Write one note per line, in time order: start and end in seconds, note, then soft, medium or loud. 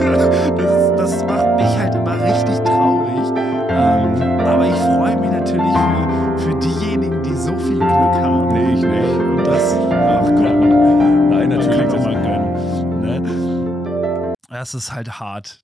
0.00 1.65 F2 medium
0.00 0.57 G4 medium
0.00 0.23 A4 medium
0.00 0.17 C5 medium
0.00 1.11 E5 medium
0.05 0.40 C4 soft
0.05 0.59 A#4 medium
0.05 0.35 D5 medium
0.23 0.92 A#3 soft
0.23 2.28 A4 medium
0.23 1.12 C5 medium
0.41 0.75 C4 soft
0.58 1.65 G4 medium
0.58 1.65 A#4 medium
0.58 1.28 D5 medium
0.76 1.27 C4 soft
0.93 1.43 A#3 medium
1.11 1.40 A3 soft
1.11 3.69 C5 medium
1.11 1.61 E5 medium
1.28 1.77 C4 medium
1.28 1.65 D5 medium
1.28 1.86 F5 medium
1.44 1.64 A#3 medium
1.60 3.70 A2 medium
1.60 2.29 E5 medium
1.60 2.28 G5 medium
1.79 2.11 C4 medium
1.94 2.64 F4 medium
2.12 2.46 C4 medium
2.12 3.72 D5 medium
2.12 2.65 F5 medium
2.29 2.99 A4 medium
2.29 3.36 E5 medium
2.29 2.89 G5 medium
2.47 2.82 C4 medium
2.65 4.02 F4 medium
2.65 3.67 F5 medium
2.65 5.58 A5 medium
2.83 3.51 C4 medium
3.00 3.34 A4 medium
3.17 3.46 G4 medium
3.35 5.76 A4 medium
3.35 3.72 E5 medium
3.35 3.93 G5 loud
3.52 3.85 C4 medium
3.69 5.76 F2 medium
3.69 4.21 C5 medium
3.69 4.70 F5 loud
3.87 4.19 C4 medium
4.03 4.71 F4 medium
4.20 4.54 C4 medium
4.20 4.72 C5 medium
4.20 4.49 E5 medium
4.38 5.06 A3 medium
4.38 5.77 A#4 medium
4.38 4.95 D5 medium
4.55 4.89 C4 medium
4.72 5.76 F4 medium
4.72 8.63 C5 medium
4.72 5.59 F5 medium
4.90 5.40 C4 medium
5.07 5.57 A3 medium
5.25 5.52 G3 medium
5.41 5.91 C4 medium
5.58 5.77 A3 medium
5.58 5.78 F5 medium
5.58 5.86 A5 medium
5.74 7.84 E2 medium
5.74 7.85 G5 medium
5.74 9.65 C6 loud
5.92 6.25 C4 medium
6.09 6.43 G4 medium
6.26 6.59 C4 medium
6.44 6.75 G4 medium
6.61 6.92 C4 medium
6.76 7.10 G4 medium
6.93 7.62 C4 medium
7.11 7.46 G4 medium
7.30 7.59 F4 medium
7.47 7.84 G4 medium
7.63 7.97 C4 medium
7.80 9.93 F2 medium
7.80 9.89 F5 medium
7.80 9.93 A5 medium
7.98 8.31 C4 medium
8.15 8.82 F4 medium
8.33 8.64 C4 soft
8.50 9.17 A3 medium
8.65 8.99 C4 medium
8.82 9.93 F4 medium
8.82 9.19 A4 medium
8.82 9.19 C5 medium
9.00 9.53 C4 soft
9.00 10.26 G4 medium
9.00 9.32 A#4 medium
9.19 9.70 A3 soft
9.19 9.94 A4 medium
9.19 9.50 C5 medium
9.38 9.68 G3 soft
9.38 10.62 A#4 medium
9.38 9.68 D5 medium
9.54 9.93 C4 medium
9.54 9.94 C5 medium
9.54 10.15 E5 medium
9.71 9.93 A3 soft
9.90 11.04 A#1 medium
9.90 10.63 D5 medium
9.90 10.61 F5 medium
10.08 10.44 D4 soft
10.27 12.19 G4 medium
10.45 10.80 D4 soft
10.45 11.78 C5 medium
10.45 10.77 E5 medium
10.62 11.58 A#4 soft
10.62 11.04 D5 soft
10.62 11.27 F5 medium
10.81 11.04 D4 soft
11.00 12.18 C2 medium
11.00 11.76 E5 medium
11.00 11.95 G5 medium
11.19 11.57 C4 soft
11.39 12.19 E4 soft
11.58 11.94 C4 soft
11.58 12.20 A#4 soft
11.58 11.91 D5 medium
11.77 12.19 A#3 soft
11.77 12.15 C5 soft
11.77 11.96 E5 medium
11.95 12.33 C4 soft
11.95 12.19 E5 soft
11.95 12.29 G5 medium
12.14 14.35 F2 medium
12.14 13.28 C5 soft
12.14 14.35 F5 medium
12.34 12.71 C4 soft
12.55 13.28 F4 soft
12.72 13.10 C4 soft
12.91 13.65 A4 soft
13.11 13.47 C4 soft
13.29 14.35 F4 soft
13.29 14.35 C5 medium
13.48 14.22 C4 soft
13.66 14.02 A4 soft
13.85 14.19 G4 soft
13.85 14.19 D5 medium
14.03 14.35 A4 soft
14.03 14.35 E5 medium
14.23 14.35 C4 soft